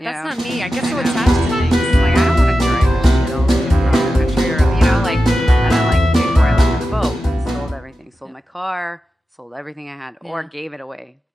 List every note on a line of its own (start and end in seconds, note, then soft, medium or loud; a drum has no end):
0.38 snare soft
0.49 snare medium
0.72 snare medium
0.83 snare medium
1.05 snare loud
1.16 snare medium
1.26 1.43 E1 medium
1.26 1.44 E2 medium
1.26 1.38 B3 loud
1.26 1.39 E4 loud
1.26 1.39 G4 medium
1.26 1.39 B4 loud
1.26 kick loud
1.26 snare loud
1.26 crash medium
1.48 1.61 B3 medium
1.48 1.61 E4 medium
1.48 1.61 G4 medium
1.48 1.61 A4 medium
1.48 closed hi-hat medium
1.60 1.77 E1 medium
1.70 1.83 B3 medium
1.70 1.83 E4 medium
1.70 1.83 G4 medium
1.70 1.83 B4 medium
1.70 2.19 B4 medium
1.70 snare loud
1.70 closed hi-hat medium
1.93 2.02 G1 medium
1.93 2.11 G2 medium
1.93 2.05 B3 medium
1.93 2.05 E4 medium
1.93 2.06 G4 medium
1.93 2.06 B4 medium
1.93 kick medium
1.93 closed hi-hat medium
2.05 2.13 E1 medium
2.14 2.33 E2 loud
2.14 2.33 G2 medium
2.14 2.27 B3 medium
2.14 2.27 E4 medium
2.14 2.27 G4 medium
2.14 2.27 B4 medium
2.14 2.61 E5 medium
2.14 snare loud
2.14 closed hi-hat medium
2.37 2.72 B1 medium
2.37 2.49 B3 medium
2.37 2.50 E4 medium
2.37 2.50 G4 medium
2.37 2.50 D5 medium
2.37 kick medium
2.37 closed hi-hat medium
2.58 2.71 B3 medium
2.58 2.72 E4 medium
2.58 2.72 G4 medium
2.58 2.72 B4 medium
2.58 2.86 D5 medium
2.58 snare loud
2.58 closed hi-hat medium
2.81 2.99 G1 medium
2.81 2.99 E2 medium
2.81 2.94 B3 medium
2.81 2.94 E4 medium
2.81 2.94 G4 medium
2.81 2.95 B4 medium
2.81 3.27 C5 medium
2.81 kick medium
2.81 closed hi-hat medium
3.03 3.21 C2 medium
3.03 3.21 C3 medium
3.03 3.16 C4 medium
3.03 3.16 E4 medium
3.03 3.17 G4 medium
3.03 3.17 C5 loud
3.03 kick medium
3.03 snare loud
3.03 closed hi-hat medium
3.26 3.38 C4 medium
3.26 3.39 E4 medium
3.26 3.39 G4 medium
3.26 3.39 C5 medium
3.26 closed hi-hat medium
3.37 3.54 C2 medium
3.48 3.61 C4 medium
3.48 3.61 E4 medium
3.48 3.61 G4 medium
3.48 3.61 D5 medium
3.48 snare loud
3.48 closed hi-hat medium
3.70 3.79 E2 medium
3.70 3.88 G2 medium
3.70 3.83 C4 medium
3.70 3.83 E4 medium
3.70 3.83 G4 medium
3.70 3.84 C5 medium
3.70 kick medium
3.70 closed hi-hat medium
3.82 3.91 C2 medium
3.92 4.10 G2 medium
3.92 4.10 C3 loud
3.92 4.05 C4 loud
3.92 4.05 E4 medium
3.92 4.05 G4 loud
3.92 4.06 C5 loud
3.92 snare loud
3.92 closed hi-hat medium
4.14 4.41 G1 medium
4.14 4.27 C4 medium
4.14 4.27 E4 medium
4.14 4.27 G4 medium
4.14 4.28 C5 medium
4.14 kick medium
4.14 closed hi-hat medium
4.27 snare soft
4.37 4.49 C4 medium
4.37 4.49 E4 medium
4.37 4.50 G4 medium
4.37 4.50 C5 medium
4.37 snare loud
4.37 closed hi-hat medium
4.58 4.68 E1 medium
4.58 4.77 E2 medium
4.58 4.71 C4 medium
4.58 4.72 E4 medium
4.58 4.72 G4 medium
4.58 4.72 C5 medium
4.58 kick medium
4.58 closed hi-hat medium
4.70 4.79 G#1 medium
4.81 4.98 A1 medium
4.81 4.99 A2 medium
4.81 4.93 C4 medium
4.81 4.94 E4 loud
4.81 4.94 A4 medium
4.81 4.94 C5 loud
4.81 kick loud
4.81 snare loud
4.81 closed hi-hat medium
5.03 5.16 C4 medium
5.03 5.16 E4 medium
5.03 5.16 A4 medium
5.03 5.25 A4 medium
5.03 5.16 C5 medium
5.03 closed hi-hat medium
5.15 5.31 A1 medium
5.25 5.38 C4 medium
5.25 5.38 E4 medium
5.25 5.38 A4 medium
5.25 5.73 B4 medium
5.25 5.38 C5 medium
5.25 snare loud
5.25 closed hi-hat medium
5.47 5.56 C2 medium
5.47 5.65 B2 medium
5.47 5.59 C4 medium
5.47 5.60 E4 medium
5.47 5.60 A4 medium
5.47 5.60 B4 medium
5.47 kick medium
5.47 closed hi-hat medium
5.59 5.67 A1 medium
5.68 5.87 A2 medium
5.68 5.88 B2 medium
5.68 5.82 C4 medium
5.68 5.82 E4 medium
5.68 5.82 A4 medium
5.68 5.82 B4 loud
5.68 6.14 E5 loud
5.68 snare medium
5.68 closed hi-hat medium
5.91 6.18 E2 medium
5.91 6.04 C4 medium
5.91 6.04 E4 medium
5.91 6.04 A4 medium
5.91 6.04 C5 medium
5.91 kick medium
5.91 closed hi-hat medium
6.13 6.26 C4 medium
6.13 6.26 E4 medium
6.13 6.26 A4 medium
6.13 6.26 C5 medium
6.13 6.38 D5 medium
6.13 snare loud
6.13 closed hi-hat medium
6.35 6.45 C2 medium
6.35 6.54 A2 medium
6.35 6.48 C4 medium
6.35 6.48 E4 medium
6.35 6.48 A4 medium
6.35 6.49 C5 medium
6.35 6.81 E5 medium
6.35 kick medium
6.35 closed hi-hat medium
6.47 6.56 A#1 medium
6.57 6.75 B1 medium
6.57 6.76 E2 medium
6.57 6.70 B3 medium
6.57 6.70 E4 medium
6.57 6.71 G4 medium
6.57 6.71 B4 loud
6.57 kick loud
6.57 snare loud
6.57 closed hi-hat medium
6.79 6.92 B3 medium
6.79 6.92 E4 medium
6.79 6.93 G4 medium
6.79 6.93 B4 medium
6.79 closed hi-hat medium
6.92 7.09 B1 medium
7.01 7.14 B3 medium
7.01 7.14 E4 medium
7.01 7.15 G4 medium
7.01 7.15 A4 medium
7.01 snare loud
7.01 closed hi-hat medium
7.23 7.33 D2 medium
7.23 7.42 G2 medium
7.23 7.37 B3 medium
7.23 7.37 E4 medium
7.23 7.37 G4 medium
7.23 7.37 B4 medium
7.23 7.45 G5 medium
7.23 kick medium
7.23 closed hi-hat medium
7.36 7.45 C2 medium
7.46 7.64 B1 loud
7.46 7.65 B2 medium
7.46 7.59 B3 loud
7.46 7.59 D#4 loud
7.46 7.59 F#4 medium
7.46 7.59 B4 loud
7.46 7.67 F#5 medium
7.46 snare loud
7.46 closed hi-hat medium
7.68 7.81 B3 medium
7.68 7.81 D#4 medium
7.68 7.81 F#4 medium
7.68 7.82 B4 medium
7.68 7.89 E5 medium
7.68 kick medium
7.68 closed hi-hat medium
7.91 8.03 B3 medium
7.91 8.03 D#4 medium
7.91 8.04 F#4 medium
7.91 8.04 B4 medium
7.91 8.33 D#5 medium
7.91 snare medium
8.01 high tom medium
8.12 8.31 E1 medium
8.12 8.31 A2 medium
8.12 8.25 B3 medium
8.12 8.26 D#4 medium
8.12 8.26 F#4 medium
8.12 8.26 B4 medium
8.12 mid tom medium
8.24 floor tom medium